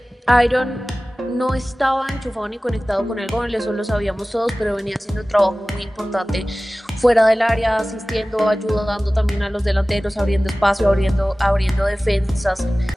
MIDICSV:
0, 0, Header, 1, 4, 480
1, 0, Start_track
1, 0, Tempo, 600000
1, 1193, Time_signature, 4, 2, 24, 8
1, 10351, End_track
2, 0, Start_track
2, 0, Title_t, "Synth pluck"
2, 0, Program_c, 0, 84
2, 470, Note_on_c, 0, 55, 75
2, 472, Note_on_c, 0, 62, 68
2, 475, Note_on_c, 0, 72, 82
2, 877, Note_off_c, 0, 55, 0
2, 878, Note_off_c, 0, 62, 0
2, 879, Note_off_c, 0, 72, 0
2, 949, Note_on_c, 0, 58, 93
2, 951, Note_on_c, 0, 65, 83
2, 954, Note_on_c, 0, 72, 99
2, 1756, Note_off_c, 0, 58, 0
2, 1757, Note_off_c, 0, 65, 0
2, 1759, Note_off_c, 0, 72, 0
2, 2390, Note_on_c, 0, 58, 75
2, 2392, Note_on_c, 0, 65, 71
2, 2394, Note_on_c, 0, 68, 87
2, 2796, Note_off_c, 0, 58, 0
2, 2797, Note_off_c, 0, 65, 0
2, 2798, Note_off_c, 0, 68, 0
2, 2871, Note_on_c, 0, 56, 89
2, 2872, Note_on_c, 0, 65, 84
2, 2874, Note_on_c, 0, 72, 104
2, 3677, Note_off_c, 0, 56, 0
2, 3678, Note_off_c, 0, 65, 0
2, 3679, Note_off_c, 0, 72, 0
2, 4311, Note_on_c, 0, 56, 78
2, 4313, Note_on_c, 0, 65, 73
2, 4315, Note_on_c, 0, 72, 86
2, 4717, Note_off_c, 0, 56, 0
2, 4718, Note_off_c, 0, 65, 0
2, 4719, Note_off_c, 0, 72, 0
2, 4791, Note_on_c, 0, 56, 86
2, 4793, Note_on_c, 0, 65, 79
2, 4795, Note_on_c, 0, 68, 95
2, 4994, Note_off_c, 0, 56, 0
2, 4996, Note_off_c, 0, 65, 0
2, 4997, Note_off_c, 0, 68, 0
2, 5030, Note_on_c, 0, 55, 85
2, 5032, Note_on_c, 0, 62, 79
2, 5034, Note_on_c, 0, 70, 94
2, 5837, Note_off_c, 0, 55, 0
2, 5838, Note_off_c, 0, 62, 0
2, 5839, Note_off_c, 0, 70, 0
2, 6230, Note_on_c, 0, 55, 75
2, 6232, Note_on_c, 0, 62, 70
2, 6234, Note_on_c, 0, 70, 83
2, 6637, Note_off_c, 0, 55, 0
2, 6638, Note_off_c, 0, 62, 0
2, 6639, Note_off_c, 0, 70, 0
2, 6710, Note_on_c, 0, 55, 84
2, 6713, Note_on_c, 0, 62, 77
2, 6714, Note_on_c, 0, 70, 96
2, 6914, Note_off_c, 0, 55, 0
2, 6915, Note_off_c, 0, 62, 0
2, 6916, Note_off_c, 0, 70, 0
2, 6951, Note_on_c, 0, 55, 86
2, 6953, Note_on_c, 0, 62, 77
2, 6955, Note_on_c, 0, 72, 94
2, 7757, Note_off_c, 0, 55, 0
2, 7758, Note_off_c, 0, 62, 0
2, 7759, Note_off_c, 0, 72, 0
2, 8151, Note_on_c, 0, 55, 77
2, 8153, Note_on_c, 0, 62, 70
2, 8155, Note_on_c, 0, 72, 88
2, 8557, Note_off_c, 0, 55, 0
2, 8558, Note_off_c, 0, 62, 0
2, 8559, Note_off_c, 0, 72, 0
2, 8632, Note_on_c, 0, 58, 88
2, 8634, Note_on_c, 0, 65, 82
2, 8636, Note_on_c, 0, 72, 105
2, 9438, Note_off_c, 0, 58, 0
2, 9439, Note_off_c, 0, 65, 0
2, 9440, Note_off_c, 0, 72, 0
2, 10071, Note_on_c, 0, 58, 78
2, 10073, Note_on_c, 0, 65, 74
2, 10075, Note_on_c, 0, 72, 87
2, 10351, Note_off_c, 0, 58, 0
2, 10351, Note_off_c, 0, 65, 0
2, 10351, Note_off_c, 0, 72, 0
2, 10351, End_track
3, 0, Start_track
3, 0, Title_t, "Sub bass"
3, 0, Program_c, 1, 38
3, 7193, Note_on_c, 1, 36, 86
3, 7542, Note_off_c, 1, 36, 0
3, 7673, Note_on_c, 1, 36, 94
3, 7848, Note_off_c, 1, 36, 0
3, 8153, Note_on_c, 1, 36, 91
3, 8328, Note_off_c, 1, 36, 0
3, 8634, Note_on_c, 1, 34, 90
3, 8983, Note_off_c, 1, 34, 0
3, 9114, Note_on_c, 1, 34, 83
3, 9463, Note_off_c, 1, 34, 0
3, 9594, Note_on_c, 1, 34, 96
3, 9768, Note_off_c, 1, 34, 0
3, 10074, Note_on_c, 1, 34, 89
3, 10248, Note_off_c, 1, 34, 0
3, 10351, End_track
4, 0, Start_track
4, 0, Title_t, "Drums"
4, 232, Note_on_c, 9, 36, 111
4, 312, Note_off_c, 9, 36, 0
4, 711, Note_on_c, 9, 26, 111
4, 713, Note_on_c, 9, 36, 109
4, 791, Note_off_c, 9, 26, 0
4, 793, Note_off_c, 9, 36, 0
4, 1192, Note_on_c, 9, 36, 116
4, 1272, Note_off_c, 9, 36, 0
4, 1671, Note_on_c, 9, 26, 104
4, 1672, Note_on_c, 9, 36, 102
4, 1751, Note_off_c, 9, 26, 0
4, 1752, Note_off_c, 9, 36, 0
4, 2152, Note_on_c, 9, 36, 106
4, 2232, Note_off_c, 9, 36, 0
4, 2631, Note_on_c, 9, 26, 117
4, 2634, Note_on_c, 9, 36, 118
4, 2711, Note_off_c, 9, 26, 0
4, 2714, Note_off_c, 9, 36, 0
4, 3112, Note_on_c, 9, 36, 117
4, 3113, Note_on_c, 9, 42, 64
4, 3192, Note_off_c, 9, 36, 0
4, 3193, Note_off_c, 9, 42, 0
4, 3353, Note_on_c, 9, 42, 47
4, 3433, Note_off_c, 9, 42, 0
4, 3592, Note_on_c, 9, 36, 97
4, 3593, Note_on_c, 9, 26, 103
4, 3593, Note_on_c, 9, 42, 62
4, 3672, Note_off_c, 9, 36, 0
4, 3673, Note_off_c, 9, 26, 0
4, 3673, Note_off_c, 9, 42, 0
4, 3832, Note_on_c, 9, 42, 41
4, 3912, Note_off_c, 9, 42, 0
4, 4072, Note_on_c, 9, 36, 108
4, 4072, Note_on_c, 9, 42, 65
4, 4152, Note_off_c, 9, 36, 0
4, 4152, Note_off_c, 9, 42, 0
4, 4313, Note_on_c, 9, 42, 54
4, 4393, Note_off_c, 9, 42, 0
4, 4551, Note_on_c, 9, 26, 113
4, 4554, Note_on_c, 9, 36, 116
4, 4554, Note_on_c, 9, 42, 83
4, 4631, Note_off_c, 9, 26, 0
4, 4634, Note_off_c, 9, 36, 0
4, 4634, Note_off_c, 9, 42, 0
4, 4792, Note_on_c, 9, 42, 54
4, 4872, Note_off_c, 9, 42, 0
4, 5032, Note_on_c, 9, 36, 115
4, 5033, Note_on_c, 9, 42, 62
4, 5112, Note_off_c, 9, 36, 0
4, 5113, Note_off_c, 9, 42, 0
4, 5272, Note_on_c, 9, 42, 48
4, 5352, Note_off_c, 9, 42, 0
4, 5512, Note_on_c, 9, 26, 105
4, 5512, Note_on_c, 9, 36, 100
4, 5513, Note_on_c, 9, 42, 62
4, 5592, Note_off_c, 9, 26, 0
4, 5592, Note_off_c, 9, 36, 0
4, 5593, Note_off_c, 9, 42, 0
4, 5752, Note_on_c, 9, 42, 44
4, 5832, Note_off_c, 9, 42, 0
4, 5992, Note_on_c, 9, 36, 108
4, 5992, Note_on_c, 9, 42, 68
4, 6072, Note_off_c, 9, 36, 0
4, 6072, Note_off_c, 9, 42, 0
4, 6233, Note_on_c, 9, 42, 54
4, 6313, Note_off_c, 9, 42, 0
4, 6471, Note_on_c, 9, 26, 112
4, 6474, Note_on_c, 9, 36, 109
4, 6474, Note_on_c, 9, 42, 83
4, 6551, Note_off_c, 9, 26, 0
4, 6554, Note_off_c, 9, 36, 0
4, 6554, Note_off_c, 9, 42, 0
4, 6712, Note_on_c, 9, 26, 67
4, 6712, Note_on_c, 9, 42, 54
4, 6792, Note_off_c, 9, 26, 0
4, 6792, Note_off_c, 9, 42, 0
4, 6953, Note_on_c, 9, 36, 112
4, 6953, Note_on_c, 9, 42, 62
4, 7033, Note_off_c, 9, 36, 0
4, 7033, Note_off_c, 9, 42, 0
4, 7193, Note_on_c, 9, 42, 48
4, 7273, Note_off_c, 9, 42, 0
4, 7432, Note_on_c, 9, 26, 105
4, 7432, Note_on_c, 9, 42, 62
4, 7433, Note_on_c, 9, 36, 97
4, 7512, Note_off_c, 9, 26, 0
4, 7512, Note_off_c, 9, 42, 0
4, 7513, Note_off_c, 9, 36, 0
4, 7672, Note_on_c, 9, 42, 43
4, 7752, Note_off_c, 9, 42, 0
4, 7913, Note_on_c, 9, 36, 112
4, 7913, Note_on_c, 9, 42, 68
4, 7993, Note_off_c, 9, 36, 0
4, 7993, Note_off_c, 9, 42, 0
4, 8154, Note_on_c, 9, 42, 51
4, 8234, Note_off_c, 9, 42, 0
4, 8392, Note_on_c, 9, 26, 116
4, 8394, Note_on_c, 9, 36, 115
4, 8394, Note_on_c, 9, 42, 84
4, 8472, Note_off_c, 9, 26, 0
4, 8474, Note_off_c, 9, 36, 0
4, 8474, Note_off_c, 9, 42, 0
4, 8633, Note_on_c, 9, 42, 53
4, 8713, Note_off_c, 9, 42, 0
4, 8873, Note_on_c, 9, 36, 118
4, 8874, Note_on_c, 9, 42, 64
4, 8953, Note_off_c, 9, 36, 0
4, 8954, Note_off_c, 9, 42, 0
4, 9114, Note_on_c, 9, 42, 46
4, 9194, Note_off_c, 9, 42, 0
4, 9353, Note_on_c, 9, 36, 102
4, 9354, Note_on_c, 9, 26, 102
4, 9354, Note_on_c, 9, 42, 62
4, 9433, Note_off_c, 9, 36, 0
4, 9434, Note_off_c, 9, 26, 0
4, 9434, Note_off_c, 9, 42, 0
4, 9594, Note_on_c, 9, 42, 41
4, 9674, Note_off_c, 9, 42, 0
4, 9833, Note_on_c, 9, 36, 111
4, 9834, Note_on_c, 9, 42, 65
4, 9913, Note_off_c, 9, 36, 0
4, 9914, Note_off_c, 9, 42, 0
4, 10073, Note_on_c, 9, 42, 55
4, 10153, Note_off_c, 9, 42, 0
4, 10311, Note_on_c, 9, 26, 111
4, 10314, Note_on_c, 9, 36, 110
4, 10314, Note_on_c, 9, 42, 81
4, 10351, Note_off_c, 9, 26, 0
4, 10351, Note_off_c, 9, 36, 0
4, 10351, Note_off_c, 9, 42, 0
4, 10351, End_track
0, 0, End_of_file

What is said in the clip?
Iron no estaba enchufado ni conectado con el gol, eso lo sabíamos todos, pero venía haciendo trabajo muy importante fuera del área, asistiendo, ayudando también a los delanteros, abriendo espacio, abriendo, abriendo defensas.